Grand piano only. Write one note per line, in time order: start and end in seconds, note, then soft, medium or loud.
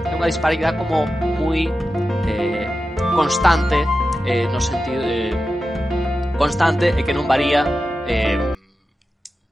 0.05 0.17 F3 loud
0.05 0.17 F4 loud
0.05 0.17 F5 loud
0.19 0.31 A3 medium
0.19 0.31 A4 medium
0.19 0.32 C5 medium
0.34 0.58 F3 medium
0.34 0.58 F4 medium
0.34 0.58 F5 loud
0.63 0.75 A3 medium
0.63 0.75 A4 medium
0.63 0.75 C5 medium
0.78 0.90 F3 medium
0.78 0.90 F4 medium
0.78 0.90 F5 medium
0.92 1.16 A3 medium
0.92 1.17 A4 medium
0.92 1.17 C5 medium
1.21 1.33 F3 medium
1.21 1.33 F4 medium
1.21 1.34 F5 loud
1.36 1.60 F3 medium
1.36 1.60 F4 medium
1.36 1.60 F5 medium
1.65 1.89 A#3 medium
1.65 1.90 A#4 medium
1.65 1.90 C5 medium
1.94 2.06 F3 medium
1.94 2.06 F4 medium
1.94 2.07 F5 medium
2.09 2.33 A#3 medium
2.09 2.33 A#4 medium
2.09 2.33 C5 medium
2.38 2.50 F3 medium
2.38 2.50 F4 loud
2.38 2.51 F5 medium
2.53 2.65 A3 medium
2.53 2.65 A4 medium
2.53 2.65 C5 medium
2.67 2.91 F3 medium
2.67 2.92 F4 medium
2.67 2.92 F5 medium
2.97 3.09 A3 medium
2.97 3.09 A4 medium
2.97 3.09 C5 medium
3.12 3.24 F3 medium
3.12 3.24 F4 medium
3.12 3.24 F5 medium
3.26 3.50 A3 medium
3.26 3.50 A4 medium
3.26 3.50 C5 medium
3.55 3.67 F3 loud
3.55 3.68 F4 medium
3.55 3.68 F5 loud
3.71 3.94 F3 medium
3.71 3.94 F4 medium
3.71 3.95 F5 medium
4.00 4.24 A#3 medium
4.00 4.24 A#4 medium
4.00 4.24 C5 medium
4.29 4.41 F3 medium
4.29 4.41 F4 medium
4.29 4.41 F5 medium
4.44 4.68 A#3 medium
4.44 4.68 A#4 medium
4.44 4.68 C5 medium
4.73 4.85 F3 loud
4.73 4.85 F4 loud
4.73 4.85 F5 loud
4.87 4.99 A3 medium
4.87 5.00 A4 medium
4.87 5.00 C5 medium
5.02 5.26 F3 medium
5.02 5.27 F4 medium
5.02 5.27 F5 loud
5.32 5.44 A3 medium
5.32 5.44 A4 medium
5.32 5.44 C5 medium
5.47 5.58 F3 medium
5.47 5.58 F4 medium
5.47 5.59 F5 medium
5.61 5.85 A3 medium
5.61 5.85 A4 medium
5.61 5.85 C5 medium
5.90 6.02 F3 loud
5.90 6.02 F4 loud
5.90 6.02 F5 loud
6.04 6.29 F3 medium
6.04 6.29 F4 medium
6.04 6.29 F5 medium
6.34 6.58 A#3 medium
6.34 6.58 A#4 medium
6.34 6.58 C5 medium
6.63 6.75 F3 medium
6.63 6.75 F4 medium
6.63 6.76 F5 medium
6.78 7.02 A#3 medium
6.78 7.02 A#4 medium
6.78 7.03 C5 medium
7.08 7.19 F3 loud
7.08 7.20 F4 loud
7.08 7.20 F5 medium
7.22 8.35 F3 medium
7.22 8.35 C4 medium
7.22 8.08 E5 medium
7.37 7.64 D4 medium
7.37 7.64 F4 medium
7.37 7.64 A4 medium
7.37 7.64 D5 medium
7.66 8.07 F4 medium
7.66 8.07 C5 medium
7.66 8.07 D5 medium
7.66 8.07 F5 loud
8.10 8.24 E4 medium
8.10 8.24 E5 medium
8.25 8.39 D4 medium
8.25 8.38 F4 medium
8.25 8.39 A4 medium
8.25 8.39 D5 medium
8.39 8.54 C4 medium
8.39 8.54 F4 medium
8.39 8.54 G4 medium
8.39 8.54 C5 medium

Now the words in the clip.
é unha disparidade como moi eh, constante eh, no sentido eh, constante e que non varía eh,